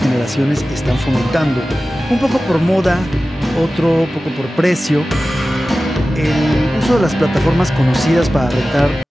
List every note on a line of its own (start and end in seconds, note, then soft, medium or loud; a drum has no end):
0.00 0.42 G#2 medium
0.00 0.29 C3 medium
0.00 0.29 G3 medium
0.00 0.29 C4 medium
0.00 0.29 D#4 loud
0.00 snare loud
0.00 open hi-hat soft
0.30 0.56 C3 medium
0.30 0.56 G3 medium
0.30 0.56 C4 medium
0.30 0.56 D#4 medium
0.56 0.77 G#1 medium
0.56 0.85 G#2 medium
0.56 0.85 D#3 loud
0.56 0.86 G#3 medium
0.56 0.86 C4 loud
0.56 0.87 D#4 loud
0.56 kick medium
0.56 open hi-hat soft
0.85 1.06 G#1 medium
0.85 1.12 G#2 medium
0.85 1.13 D#3 medium
0.85 1.13 G#3 medium
0.85 1.13 C4 medium
0.85 1.14 D#4 medium
0.85 1.00 G4 medium
0.85 kick medium
1.02 1.28 C5 medium
1.13 1.35 C2 medium
1.13 1.40 G#2 medium
1.13 1.40 D#3 medium
1.13 1.41 G#3 medium
1.13 1.41 C4 loud
1.13 1.41 D#4 loud
1.13 snare loud
1.13 open hi-hat medium
1.30 1.44 D#5 medium
1.41 1.63 C2 medium
1.41 1.68 G#2 medium
1.41 1.69 D#3 medium
1.41 1.69 G#3 medium
1.41 1.69 C4 medium
1.41 1.70 D#4 medium
1.41 1.71 F5 medium
1.69 1.91 D#2 medium
1.69 1.98 G#2 medium
1.69 1.98 D#3 medium
1.69 1.98 G#3 medium
1.69 1.98 C4 medium
1.69 1.99 D#4 medium
1.69 1.99 G5 medium
1.69 kick loud
1.69 open hi-hat medium
1.99 2.20 D#2 medium
1.99 2.26 G#2 medium
1.99 2.26 D#3 medium
1.99 2.26 G#3 medium
1.99 2.27 C4 medium
1.99 2.27 D#4 medium
1.99 2.55 G#5 medium
2.26 2.68 G#1 medium
2.26 2.53 G#2 medium
2.26 2.54 D#3 medium
2.26 2.54 G#3 medium
2.26 2.54 C4 medium
2.26 2.55 D#4 medium
2.26 snare medium
2.26 open hi-hat soft
2.54 2.82 G#2 medium
2.54 2.82 D#3 medium
2.54 2.82 G#3 medium
2.54 2.82 C4 medium
2.54 2.83 D#4 medium
2.84 3.05 G1 medium
2.84 3.11 G2 medium
2.84 3.12 D3 loud
2.84 3.12 G3 medium
2.84 3.12 B3 medium
2.84 3.12 D4 loud
2.84 kick loud
2.84 open hi-hat medium
3.13 3.34 G1 medium
3.13 3.39 G2 medium
3.13 3.39 D3 medium
3.13 3.40 G3 medium
3.13 3.40 B3 medium
3.13 3.40 D4 medium
3.13 kick medium
3.40 3.62 C2 medium
3.40 3.69 G2 medium
3.40 3.69 D3 medium
3.40 3.69 G3 medium
3.40 3.69 B3 loud
3.40 3.70 D4 loud
3.40 snare loud
3.40 open hi-hat soft
3.69 3.90 C2 medium
3.69 3.97 G2 medium
3.69 3.97 D3 medium
3.69 3.98 G3 medium
3.69 3.98 B3 medium
3.69 3.98 D4 medium
3.98 4.25 G2 medium
3.98 4.25 D3 medium
3.98 4.25 G3 medium
3.98 4.26 B3 medium
3.98 4.26 D4 medium
4.26 4.54 G2 medium
4.26 4.55 D3 medium
4.26 4.56 G3 medium
4.26 4.56 B3 medium
4.26 4.56 D4 medium
4.56 4.83 G2 medium
4.56 4.84 D3 medium
4.56 4.84 G3 medium
4.56 4.85 B3 loud
4.56 4.85 D4 medium
4.85 5.11 G2 medium
4.85 5.11 D3 medium
4.85 5.11 G3 medium
4.85 5.11 B3 medium
4.85 5.11 D4 medium
5.11 5.64 C2 medium
5.11 5.68 C3 medium
5.11 5.68 G3 medium
5.11 5.68 C4 loud
5.11 kick loud
5.11 crash loud
5.11 crash medium
5.68 5.95 D#2 loud
5.68 5.96 D#3 medium
5.68 5.96 A#3 medium
5.68 5.96 D#4 medium
5.68 snare loud
5.68 crash medium
5.96 6.23 C2 medium
5.96 6.20 C3 medium
5.96 6.20 G3 medium
5.96 kick loud
6.24 6.51 A#2 medium
6.24 6.52 A#3 loud
6.24 6.52 F4 medium
6.24 6.52 A#4 loud
6.24 crash medium
6.52 6.79 C3 medium
6.52 6.80 C4 loud
6.52 6.81 G4 medium
6.52 6.81 C5 loud
6.52 kick medium
6.81 7.08 C2 medium
6.81 7.04 C3 medium
6.81 7.05 G3 medium
6.81 snare loud
6.81 crash medium
7.09 7.36 G2 medium
7.09 7.37 G3 loud
7.09 7.38 D4 loud
7.09 7.38 G4 loud
7.37 7.90 C2 medium
7.37 7.94 C3 loud
7.37 7.94 G3 loud
7.37 7.94 C4 loud
7.37 kick loud
7.37 crash medium
7.94 8.21 D#2 loud
7.94 8.22 D#3 medium
7.94 8.22 A#3 medium
7.94 8.22 D#4 loud
7.94 snare loud
7.94 crash medium
8.22 8.49 C2 medium
8.22 8.46 C3 medium
8.22 8.46 G3 medium
8.22 kick medium
8.50 8.77 A#2 loud
8.50 8.78 A#3 loud
8.50 8.78 F4 loud
8.50 8.79 A#4 loud
8.50 crash medium
8.79 9.03 C3 medium
8.79 9.03 C4 loud
8.79 9.03 G4 medium
8.79 9.03 C5 loud
8.79 kick medium